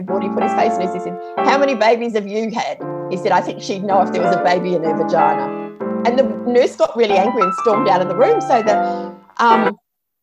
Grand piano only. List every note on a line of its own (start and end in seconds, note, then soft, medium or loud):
0.08 0.84 A2 medium
0.08 0.85 G3 soft
0.08 0.85 C#4 medium
0.41 0.56 G4 medium
0.41 0.55 C#5 medium
0.41 0.55 E5 medium
0.41 0.55 G5 medium
0.58 1.33 F4 medium
0.58 1.33 A4 medium
0.58 1.33 C#5 medium
0.58 1.33 F5 medium
1.37 1.50 A2 soft
1.37 1.50 G3 soft
1.37 1.50 C#4 soft
1.37 1.82 G4 medium
1.37 1.81 C#5 medium
1.37 1.82 E5 medium
1.37 1.81 G5 medium
2.80 3.86 D3 soft
2.80 3.87 F3 soft
2.80 3.87 C4 soft
3.89 4.26 B2 medium
3.89 4.27 A3 soft
3.89 4.27 D4 medium
4.20 4.22 E5 medium
4.20 4.38 F5 medium
4.24 4.38 F4 medium
4.24 4.38 B4 medium
4.24 4.38 D5 medium
4.39 4.84 D4 soft
4.39 4.84 A4 soft
4.39 4.83 B4 soft
4.39 5.15 D5 medium
4.84 5.61 E3 medium
4.84 5.62 G#3 soft
4.84 5.62 D4 medium
5.18 5.63 G#4 medium
5.18 5.63 D5 medium
5.18 5.63 E5 medium
5.18 5.63 G#5 medium
5.80 6.57 A2 medium
5.80 6.57 G3 soft
5.80 6.58 C4 medium
7.09 7.23 A2 soft
7.09 7.23 G3 soft
7.09 7.23 C4 soft
7.09 7.24 G5 medium
7.26 7.41 B5 medium
7.41 7.56 E6 loud
7.58 7.73 D6 medium
7.71 8.48 D3 medium
7.71 8.48 F3 medium
7.71 8.48 C4 medium
7.71 8.17 C6 medium
8.21 8.52 G5 medium
8.52 8.67 E5 medium
8.65 9.03 G2 medium
8.65 9.03 F3 medium
8.65 9.04 B3 medium
8.65 8.88 F5 medium
9.62 9.71 C2 medium
9.62 9.71 E3 medium